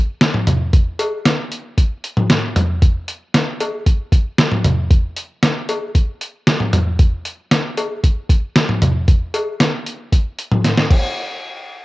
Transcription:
0.21 snare, closed hi-hat
0.34 mid tom
0.47 closed hi-hat, mid tom
0.73 kick, closed hi-hat
0.99 closed hi-hat, cowbell
1.25 snare, closed hi-hat
1.52 closed hi-hat
1.78 kick, closed hi-hat
2.04 closed hi-hat
2.17 mid tom
2.30 snare, closed hi-hat
2.56 closed hi-hat, mid tom
2.82 kick, closed hi-hat
3.08 closed hi-hat
3.34 snare, closed hi-hat
3.60 closed hi-hat, cowbell
3.86 kick, closed hi-hat
4.12 kick, closed hi-hat
4.38 snare, closed hi-hat
4.52 mid tom
4.64 closed hi-hat, mid tom
4.91 kick, closed hi-hat
5.16 closed hi-hat
5.43 snare, closed hi-hat
5.69 closed hi-hat, cowbell
5.95 kick, closed hi-hat
6.21 closed hi-hat
6.47 snare, closed hi-hat
6.60 mid tom
6.73 closed hi-hat, mid tom
6.99 kick, closed hi-hat
7.25 closed hi-hat
7.51 snare, closed hi-hat
7.77 closed hi-hat, cowbell
8.04 kick, closed hi-hat
8.29 kick, closed hi-hat
8.56 snare, closed hi-hat
8.69 mid tom
8.82 closed hi-hat, mid tom
9.08 kick, closed hi-hat
9.34 closed hi-hat, cowbell
9.60 snare, closed hi-hat
9.86 closed hi-hat
10.12 kick, closed hi-hat
10.38 closed hi-hat
10.51 mid tom
10.64 snare, closed hi-hat
10.77 snare
10.91 kick, crash

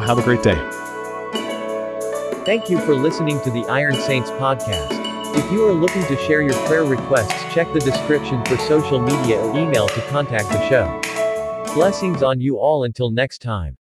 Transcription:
Already playing: D2 F#3 A3 C#4 E4 A4 F#5 C#6
0.07 cabasa
0.17 B1 A3 C#4 C#5 E5, cabasa
0.22 D4 E4
0.39 cabasa
0.51 B4, high bongo
0.72 cabasa
0.85 cabasa
1.04 cabasa
1.33 A3 B3, high bongo, cabasa, claves
1.37 D4 E4
1.48 C#5, cabasa
1.69 cabasa
2.01 cabasa
2.13 D5, cabasa
2.32 high bongo, cabasa
2.46 claves
2.66 cabasa
2.76 A3 C#4 B4, cabasa
2.80 D4 E4
2.98 cabasa
3.10 high bongo
3.30 cabasa
3.44 cabasa
3.63 cabasa
3.91 A3 C#4 D4, high bongo, cabasa, claves
3.97 E4
4.09 cabasa
4.27 cabasa
4.60 cabasa
4.73 cabasa, claves
4.90 A3 C#4 D4 E4, high bongo, cabasa
5.04 claves
5.24 cabasa
5.34 D2 F#3 A3 A4 F#5 C#6, kick, closed hi-hat
5.38 C#4 E4, cabasa
5.57 cabasa
5.69 kick
5.88 D2, finger snap, closed hi-hat, cabasa
6.01 C#5, closed hi-hat, cabasa
6.20 F#2, cabasa
6.34 D2
6.49 F#3 A3, closed hi-hat
6.53 C#3 E4, cabasa
6.66 D5, kick, closed hi-hat, cabasa
6.86 cabasa
6.98 kick
7.17 A1, closed hi-hat, cabasa
7.30 F#5, finger snap, closed hi-hat, cabasa
7.49 cabasa
7.63 D2
7.80 closed hi-hat, cabasa
7.87 E5
7.92 F#3 A3 D5, kick, closed hi-hat, cabasa, claves
7.96 C#3 E4
8.13 D2, cabasa
8.45 D2, finger snap, kick, closed hi-hat, cabasa
8.58 A4, closed hi-hat, cabasa
8.78 F#2, cabasa
8.92 D2
9.07 F#3 A3, closed hi-hat
9.11 C#3 E4, cabasa
9.24 kick, closed hi-hat, cabasa
9.42 D1, cabasa
9.55 C#5
9.74 kick, closed hi-hat, cabasa
9.87 D5, finger snap, closed hi-hat, cabasa
10.07 A1, cabasa
10.39 F#2, closed hi-hat, cabasa
10.49 B1 A3 E5, kick, closed hi-hat
10.53 D4 E4 E5, cabasa
10.72 cabasa
10.85 kick
11.03 B1, finger snap, closed hi-hat, cabasa
11.16 E5, closed hi-hat, cabasa
11.36 D2, cabasa
11.50 B1
11.65 A3, closed hi-hat, cabasa
11.69 D4 E4
11.80 D5, kick, closed hi-hat, cabasa
12.00 cabasa
12.14 kick

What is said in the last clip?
Have a great day. Thank you for listening to the Iron Saints podcast. If you are looking to share your prayer requests, check the description for social media or email to contact the show. Blessings on you all until next time.